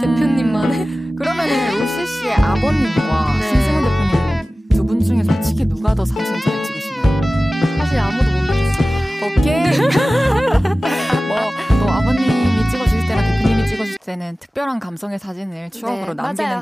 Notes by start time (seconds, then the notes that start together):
0.03 C#2 E3 B3 D#4
0.63 E3 B3 C#4 G#4
1.24 E4
1.39 F#4
1.51 B3 C#4 G#4
1.68 B4
1.80 E3 B3 C#4 G#4
2.27 G#4
2.37 F#1 E3 G#3 A3 C#4 E4 A4, kick, closed hi-hat
2.56 F#4
2.67 F#1 F#4, closed hi-hat
2.85 E4
2.96 E3 A3 C#4 F#4 A4, muted fingered electric bass stroke, snare, closed hi-hat
3.12 D#2
3.25 F#1 F#4, closed hi-hat
3.55 C#2, kick, closed hi-hat
3.83 F#1 A3 C#4 A4, closed hi-hat
4.12 E1 E3 A3 C#4 A4, snare, closed hi-hat
4.42 closed hi-hat
4.70 C#2 G#3 A3 E4, kick, closed hi-hat
5.00 F#2, closed hi-hat
5.29 E3 A3 C#4 A4, snare, closed hi-hat
5.45 D#2
5.59 F#1, closed hi-hat
5.88 B1, kick, closed hi-hat
6.16 A3 C#4 A4 B4, closed hi-hat
6.34 C#5
6.46 E3 A3 C#4 A4, snare, closed hi-hat
6.75 closed hi-hat
6.97 B4
7.04 G1 E3 A#3 C#4 G4, kick, closed hi-hat
7.23 E5
7.33 G1, closed hi-hat
7.52 G4
7.62 E3 A#3 C#4 G4, muted fingered electric bass stroke, snare, closed hi-hat
7.77 D#2
7.81 F#4
7.91 G1, closed hi-hat
8.10 F#4
8.21 C#2, kick, closed hi-hat
8.49 G1 A#3 C#4 G4, closed hi-hat
8.78 E1 E3 A#3 C#4 G4, snare, closed hi-hat
9.08 closed hi-hat
9.36 C#2 E3 B3 C#4 D#4 G#4, kick, closed hi-hat
9.66 C#3, closed hi-hat
9.95 E3 B3 C#4 G#4, snare, closed hi-hat
10.11 B2
10.24 C#2, closed hi-hat
10.54 F#2, kick, closed hi-hat
10.83 B3 C#4 G#4 B4, closed hi-hat
11.00 C#5
11.12 E3 B3 C#4 G#4, snare, closed hi-hat
11.41 closed hi-hat
11.69 A1 E3 G3 A3 B3 C#4 G4, kick, closed hi-hat
11.88 E5
11.99 A1, closed hi-hat
12.18 F#4
12.28 E3 A3 C#4 G4, muted fingered electric bass stroke, snare, closed hi-hat
12.44 F#2 F#4
12.57 A1, closed hi-hat
12.75 F#4
12.86 E2, kick, closed hi-hat
13.15 A1 A3 C#4 G4, closed hi-hat
13.44 G1 E3 A3 C#4 G4, snare, closed hi-hat
13.74 closed hi-hat